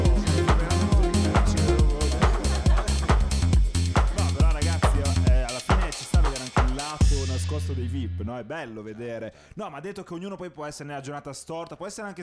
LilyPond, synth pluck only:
\new Staff \with { instrumentName = "Synth pluck" } { \clef bass \time 4/4 \key f \minor \tempo 4 = 138 f'16 aes16 ees16 f'16 aes16 ees16 f'16 aes16 ees16 f'16 aes16 ees16 f'16 aes16 ees16 f'16 | r1 | r1 | r1 |
r1 | r1 | }